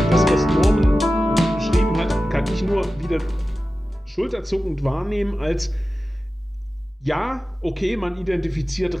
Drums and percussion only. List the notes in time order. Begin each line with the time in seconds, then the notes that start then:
0.12 snare
0.27 closed hi-hat
0.49 snare
0.63 kick, closed hi-hat
0.83 kick
1.00 closed hi-hat
1.37 snare, closed hi-hat
1.73 kick, closed hi-hat
1.95 snare
2.10 closed hi-hat
2.46 snare, closed hi-hat
2.68 snare
2.83 snare, closed hi-hat
3.03 closed hi-hat
3.19 snare, closed hi-hat
3.29 snare, closed hi-hat
3.39 snare, closed hi-hat
3.47 snare, closed hi-hat
3.56 kick, closed hi-hat
3.92 closed hi-hat
4.29 snare, closed hi-hat
4.66 kick, open hi-hat
4.85 snare, closed hi-hat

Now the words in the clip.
das, was Norman beschrieben hat, kann ich nur wieder schulterzuckend wahrnehmen als ja, okay, man identifiziert